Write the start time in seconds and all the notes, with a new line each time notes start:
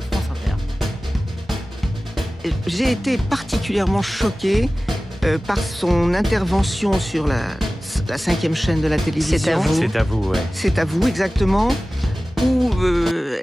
0.12 D2, kick, snare, hi-hat pedal
0.34 snare
0.40 snare
0.46 E1, kick, snare
0.57 snare
0.68 snare
0.81 B1, kick, snare, hi-hat pedal
1.03 C#2, snare
1.15 E2, kick, snare
1.26 snare
1.37 snare
1.49 B1, kick, snare, hi-hat pedal
1.71 snare
1.77 snare
1.83 A1, kick, snare
1.94 snare
2.05 snare
2.17 E2, kick, snare, hi-hat pedal
2.39 snare
2.45 snare
2.51 E2, kick, snare
2.62 snare
2.73 snare
2.85 G2, kick, snare, hi-hat pedal
3.06 snare
3.13 snare
3.19 A1, kick, snare
3.30 snare
3.40 snare
3.53 E2, kick, snare, hi-hat pedal
3.75 F#2, snare
3.86 A2, kick, snare
3.98 snare
4.09 snare
4.21 F#2, kick, snare, hi-hat pedal
4.42 snare
4.48 snare
4.53 E1, kick, snare
4.65 snare
4.76 snare
4.89 B1, kick, snare, hi-hat pedal
5.10 snare
5.22 B1, kick, snare
5.34 snare
5.44 snare
5.57 D2, kick, snare, hi-hat pedal
5.78 snare
5.85 snare
5.90 E1, kick, snare
6.01 snare
6.12 snare
6.24 B1, kick, snare, hi-hat pedal
6.46 C#2, snare
6.52 snare
6.59 E2, kick, snare
6.70 snare
6.80 snare
6.92 A#1, kick, snare, hi-hat pedal
7.14 snare
7.26 B1, kick, snare
7.38 snare
7.48 snare
7.61 F#2, kick, snare, hi-hat pedal
7.82 snare
7.89 snare
7.96 F#2, kick, snare
8.06 snare
8.17 snare
8.29 A2, kick, snare, hi-hat pedal
8.51 snare
8.58 snare
8.63 B1, kick, snare
8.74 snare
8.85 snare
8.98 F#2, kick, snare, hi-hat pedal
9.20 G#2, snare
9.26 snare
9.32 B2, kick, snare
9.43 snare
9.54 snare
9.66 G#2, kick, snare, hi-hat pedal
9.87 snare
9.99 B1, kick, snare
10.10 snare
10.22 snare
10.34 F#2, kick, snare, hi-hat pedal
10.55 snare
10.62 snare
10.68 F#2, kick, snare
10.79 snare
10.89 snare
11.02 D#2, kick, snare, hi-hat pedal
11.23 snare
11.29 snare
11.36 E1, kick, snare
11.47 snare
11.58 snare
11.69 B1, kick, snare, hi-hat pedal
11.91 C#2, snare
11.97 snare
12.03 E2, kick, snare
12.14 snare
12.25 snare
12.37 C#2, kick, snare, hi-hat pedal
12.59 snare
12.66 snare
12.72 E1, kick, snare
12.94 snare
13.00 snare
13.06 B1, snare, hi-hat pedal